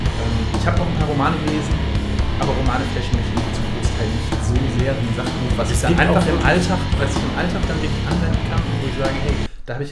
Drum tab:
CC |x-------|---x----|x-------|---x----|
HH |-ooooooo|ooo--ooo|-ooooooo|ooo--ooo|
SD |--o---o-|--o---oo|--o---oo|--o---o-|
BD |o--oo--o|oo-o-o--|o--oo--o|oo-o-o--|

CC |x------x|
HH |-oooooo-|
SD |--o---oo|
BD |o--oo--o|